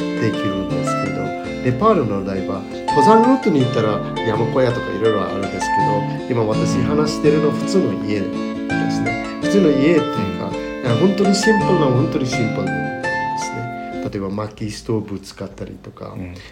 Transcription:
Already playing: steel-string acoustic guitar F3 A3 D4
0.00 steel-string acoustic guitar A4 C5, mandolin C5
0.17 mandolin C5
0.33 steel-string acoustic guitar A3 D4 A4 C5, mandolin D5
0.70 steel-string acoustic guitar D3 A3 C4 F4 C5
0.87 mandolin E5
1.06 mandolin F5
1.24 steel-string acoustic guitar C4 F4 C5
1.44 steel-string acoustic guitar D3 A3 C4 F4 C5
1.81 steel-string acoustic guitar A3 C4 F4 C5
2.35 steel-string acoustic guitar C4 F4 C5
2.54 steel-string acoustic guitar A3 C4 F4 C5
2.71 steel-string acoustic guitar C4 F4 C5
2.88 steel-string acoustic guitar D3 A3 C4, mandolin A5
2.92 steel-string acoustic guitar F4 C5
3.23 steel-string acoustic guitar A3 C4 F4, mandolin G5
3.28 steel-string acoustic guitar C5
3.43 mandolin F5
3.60 steel-string acoustic guitar D3 A3 C4 F4 C5, mandolin D5
4.16 steel-string acoustic guitar F4 C5, mandolin A4
4.21 steel-string acoustic guitar C4
4.34 steel-string acoustic guitar D3 A3 C4 F4 C5
4.52 steel-string acoustic guitar C4 F4 C5
4.70 steel-string acoustic guitar A3 C4, mandolin C5
4.74 steel-string acoustic guitar F4 C5
5.05 mandolin D5
5.27 steel-string acoustic guitar C4 F4 C5
5.43 steel-string acoustic guitar A3 C4 F4 C5, mandolin F5
5.61 mandolin A5
5.80 steel-string acoustic guitar D3 A3 C4 F4 C5
6.17 steel-string acoustic guitar A3 C4 F4 C5
6.52 steel-string acoustic guitar A2 E3 A3 C#4 E4 C#5
7.05 steel-string acoustic guitar A3 C#4 E4 C#5
7.23 steel-string acoustic guitar A2 E3 A3 C#4 E4 C#5
7.61 steel-string acoustic guitar A3 C#4 E4 C#5
8.15 steel-string acoustic guitar A3 C#4 E4 C#5
8.33 steel-string acoustic guitar A3 C#4 E4 C#5
8.54 steel-string acoustic guitar A3 C#4 E4 C#5
8.70 steel-string acoustic guitar A2 E3 A3 C#4 E4 C#5, mandolin G5
9.06 steel-string acoustic guitar A3 C#4 E4 C#5, mandolin F5
9.24 mandolin E5
9.42 steel-string acoustic guitar F3 A3 D4 A4 C5, mandolin D5
9.96 steel-string acoustic guitar D4 A4 C5, mandolin A4
10.15 steel-string acoustic guitar F3 A3 D4 A4 C5
10.49 steel-string acoustic guitar A3 D4 A4 C5
10.54 mandolin C5
10.84 steel-string acoustic guitar D3 A3 C4 F4 C5
10.90 mandolin D5
11.04 steel-string acoustic guitar C4 F4 C5
11.21 steel-string acoustic guitar A3 C4 F4 C5, mandolin F5
11.41 steel-string acoustic guitar C4 F4 C5, mandolin A5
11.60 steel-string acoustic guitar D3 A3 C4 F4 C5, mandolin D5
11.95 steel-string acoustic guitar A3 C4 F4
12.00 steel-string acoustic guitar C5
12.31 steel-string acoustic guitar D3 A3 C4 F4 C5, mandolin F5
12.67 mandolin G5
12.84 steel-string acoustic guitar C4 F4 C5
13.01 steel-string acoustic guitar D3 A3 C4 F4 C5, mandolin A5
13.39 steel-string acoustic guitar A3 C4 F4 C5, mandolin F5
13.92 steel-string acoustic guitar C4 F4 C5

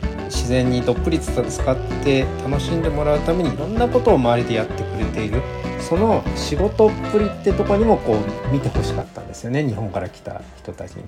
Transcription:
0.03 upright bass F#2, clean electric guitar A3 D4 A4, transistor combo organ A4, bombo low, bombo rim, high conga, high timbale, short guiro
0.18 transistor combo organ G4, bombo rim, high timbale, short guiro
0.34 upright bass D2, transistor combo organ F#4, bombo low, bombo rim, high timbale, long guiro
0.51 high timbale
0.65 clean electric guitar A3 D4 F#4, bombo rim, high conga, low timbale, short guiro
0.80 bombo rim, short guiro
0.96 upright bass D2, bombo rim, high conga, low timbale, long guiro
1.07 high conga
1.12 tenor saxophone C3, transistor combo organ E4
1.18 low conga
1.27 upright bass F#2, tenor saxophone D3, clean electric guitar A3 D4 E4, transistor combo organ F#4, bombo low, bombo rim, low conga, short guiro
1.38 low conga
1.43 bombo rim, low timbale, short guiro
1.48 low conga
1.59 upright bass A1, tenor saxophone E3, transistor combo organ A4, bombo low, bombo rim, cowbell, long guiro
1.75 tenor saxophone C3, transistor combo organ F#4
1.90 clean electric guitar C4 E4 A4, bombo rim, high conga, short guiro
2.06 bombo rim, short guiro
2.20 upright bass E2, tenor saxophone E3, transistor combo organ G4, bombo rim, cowbell, long guiro
2.51 upright bass C2, tenor saxophone E3, clean electric guitar C4 E4 A4, transistor combo organ A4, bombo low, bombo rim, high conga, short guiro
2.67 tenor saxophone F#3, transistor combo organ A4, bombo rim, short guiro
2.82 upright bass E1, tenor saxophone G3, transistor combo organ B4, bombo low, bombo rim, cowbell, long guiro
3.13 tenor saxophone G3, clean electric guitar B3 E4 G4, transistor combo organ B4, bombo rim, high conga, short guiro
3.30 bombo rim, short guiro
3.44 upright bass B1, tenor saxophone B3, transistor combo organ D5, bombo rim, cowbell, long guiro
3.60 tenor saxophone C3, transistor combo organ E4
3.75 upright bass A1, tenor saxophone E3, clean electric guitar B3 E4 G4, transistor combo organ G4, bombo low, bombo rim, high conga, low conga, short guiro
3.93 bombo rim, short guiro
4.07 upright bass B1, tenor saxophone F#3, transistor combo organ B4, bombo low, bombo rim, cowbell, long guiro
4.23 tenor saxophone D3, transistor combo organ F#4
4.39 clean electric guitar B3 D4 F#4, bombo rim, high conga, short guiro
4.54 bombo rim, short guiro
4.69 upright bass F#2, tenor saxophone D3, transistor combo organ G4, bombo rim, cowbell, long guiro
5.01 upright bass D2, tenor saxophone F#3, clean electric guitar B3 D4 E4, transistor combo organ A4, bombo low, bombo rim, high conga, low timbale, short guiro
5.16 tenor saxophone F#3, transistor combo organ A4, bombo rim, short guiro
5.32 upright bass B1, tenor saxophone F#3, transistor combo organ B4, bombo low, bombo rim, cowbell, long guiro
5.64 tenor saxophone F#3, clean electric guitar B3 D4 F#4, transistor combo organ B4, bombo rim, high conga, short guiro
5.80 bombo rim, short guiro
5.95 upright bass F#2, tenor saxophone B3, transistor combo organ D5, bombo rim, cowbell, long guiro
6.10 tenor saxophone A3, transistor combo organ C5, high conga, high timbale
6.26 upright bass D2, tenor saxophone F#3, clean electric guitar B3 D4 A4, transistor combo organ B4, bombo low, bombo rim, high conga, low conga, high timbale, short guiro
6.42 bombo rim, low timbale, short guiro
6.57 upright bass A1, bombo low, bombo rim, cowbell, long guiro
6.88 clean electric guitar C4 E4 A4, bombo rim, high conga, short guiro
7.03 tenor saxophone C4, transistor combo organ E5, bombo rim, short guiro
7.19 upright bass E2, bombo rim, cowbell, long guiro
7.50 upright bass C2, tenor saxophone A3, clean electric guitar C4 E4 C5, transistor combo organ D5, bombo low, bombo rim, high conga, short guiro
7.66 tenor saxophone A3, transistor combo organ C5, bombo rim, short guiro
7.81 upright bass E1, tenor saxophone G3, transistor combo organ B4, bombo low, bombo rim, cowbell, long guiro
8.12 clean electric guitar B3 E4 G4, bombo rim, high conga, short guiro
8.28 bombo rim, short guiro
8.43 upright bass B1, bombo rim, cowbell, long guiro
8.60 tenor saxophone C3, transistor combo organ E4
8.75 upright bass A1, tenor saxophone E3, clean electric guitar B3 E4 G4, transistor combo organ G4, bombo low, bombo rim, high conga, low conga, low timbale, short guiro
8.90 bombo rim, short guiro

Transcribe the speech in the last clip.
自然にどっぷり使って楽しんでもらうためにいろんなことを周りでやってくれている。その仕事っぷりってとこにもこう見てほしかったんですよね日本から来た人たちに。